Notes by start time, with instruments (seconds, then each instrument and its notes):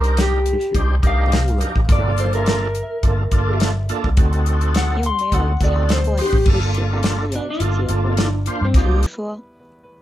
Already playing: fingered electric bass C2, tonewheel organ D4 D#4 G4 A#4, clean electric guitar A#4
0.04 closed hi-hat
0.17 clean electric guitar G4, snare, closed hi-hat
0.46 closed hi-hat
0.61 closed hi-hat
0.75 fingered electric bass C2, tonewheel organ D4 D#4 G4 C5, kick, closed hi-hat
1.03 fingered electric bass C2, tonewheel organ D4 D#4 G4 A#4, kick, closed hi-hat
1.07 clean electric guitar F5
1.32 snare, closed hi-hat
1.48 closed hi-hat
1.60 tonewheel organ D4 D#4 G4 A#4, closed hi-hat
1.76 fingered electric bass A1, kick
1.88 fingered electric bass G1, tonewheel organ A#3 D4 F4 A4, kick, closed hi-hat
1.92 clean electric guitar D5
2.18 clean electric guitar C5, closed hi-hat
2.33 clean electric guitar A#4, closed hi-hat
2.46 clean electric guitar A#4, snare, closed hi-hat
2.75 closed hi-hat
3.03 fingered electric bass G1, tonewheel organ A#3 D4 F4 A4, kick, closed hi-hat
3.31 fingered electric bass G1, tonewheel organ A#3 D4 F4 A4, kick, closed hi-hat
3.60 snare, closed hi-hat
3.89 tonewheel organ A#3 D4 F4 A4, closed hi-hat
4.04 fingered electric bass C2, kick
4.17 fingered electric bass D2, tonewheel organ C4 D#4 F#4 A4, kick, closed hi-hat
4.33 closed hi-hat
4.46 closed hi-hat
4.61 closed hi-hat
4.74 clean electric guitar F#5, snare, closed hi-hat
5.03 clean electric guitar C6, closed hi-hat
5.19 closed hi-hat
5.32 fingered electric bass D2, tonewheel organ C4 D#4 F#4 A4, clean electric guitar F#5, kick, closed hi-hat
5.61 fingered electric bass D2, tonewheel organ C4 D#4 F#4 A4, clean electric guitar D5, kick, closed hi-hat
5.89 snare, closed hi-hat
5.93 clean electric guitar C5
6.04 closed hi-hat
6.17 tonewheel organ C4 D#4 F#4 C5, open hi-hat
6.21 clean electric guitar G4
6.33 fingered electric bass A1, kick
6.46 fingered electric bass G1, tonewheel organ A#3 D4 F4 A4, kick, crash
6.74 closed hi-hat
7.03 snare, closed hi-hat
7.32 clean electric guitar D4, closed hi-hat
7.50 clean electric guitar F4
7.60 fingered electric bass G1, tonewheel organ A#3 D4 F4 A4, closed hi-hat
7.89 fingered electric bass G1, tonewheel organ A#3 D4 F4 A4, closed hi-hat
8.17 snare, closed hi-hat
8.29 clean electric guitar D4
8.46 tonewheel organ A#3 D4 F4 C5, closed hi-hat
8.61 fingered electric bass G2, clean electric guitar C4
8.74 fingered electric bass C2, tonewheel organ A#3 D4 D#4 G4, clean electric guitar F4, kick, closed hi-hat
9.03 closed hi-hat